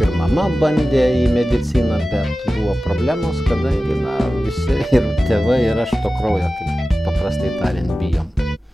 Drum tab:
HH |xxxxxxx|xxxxxxx|xxxxxxx|xxxxxxx|
SD |---o-oo|---o--o|-o-o---|---o--o|
BD |oo---oo|o------|oo---oo|o------|

HH |xxxxxxx|
SD |-o-o-o-|
BD |oo---oo|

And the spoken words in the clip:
ir mama bandė į mediciną, bet buvo problemos, kadangi na, visi ir tėvai, ir aš to kraujo, kaip paprastai tariant, bijom.